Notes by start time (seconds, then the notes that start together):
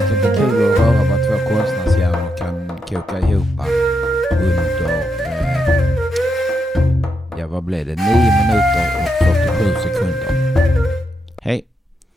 Already playing: G2 C4 C5
0.23 A#3 A#4, darbuka ka
0.37 G#3 G#4
0.50 A#4
0.76 C3 C4 C5, darbuka dum
1.33 darbuka ka
1.60 darbuka tek
1.86 G2, darbuka dum
2.14 darbuka tek
2.41 darbuka tek
2.69 darbuka tek
2.82 darbuka ka
2.95 darbuka tek
3.09 darbuka ka
3.22 C2, darbuka dum
3.64 A#4
3.76 darbuka ka
4.03 darbuka tek
4.24 D5
4.31 A#1 C5, darbuka dum
4.58 darbuka tek
4.85 D5, darbuka tek
5.02 C5
5.13 darbuka ka
5.19 D5
5.25 F5
5.32 D#5
5.40 C3 F5, darbuka ka
5.55 D#5
5.66 C2 D5, darbuka dum
5.79 C5
5.97 A#4
6.11 C5
6.23 darbuka ka
6.49 darbuka tek
6.75 C2, darbuka dum
7.04 darbuka tek
7.32 darbuka tek
7.59 darbuka ka
7.99 G5
8.12 C2, darbuka dum
8.52 F5
8.67 darbuka ka
8.95 darbuka tek
9.06 D#5
9.21 A#1, darbuka dum
9.35 D5
9.48 C5, darbuka tek
9.76 darbuka tek
9.95 A#4
10.02 C5, darbuka ka
10.29 C3, darbuka ka
10.56 C2 D5, darbuka dum
10.66 C5
10.76 A#4
10.85 C5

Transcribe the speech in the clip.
ska bli kul att höra vad två konstnärshjärnor kan koka ihop under, eh, ja vad blev det, 9 minuter och 47 sekunder. Hej.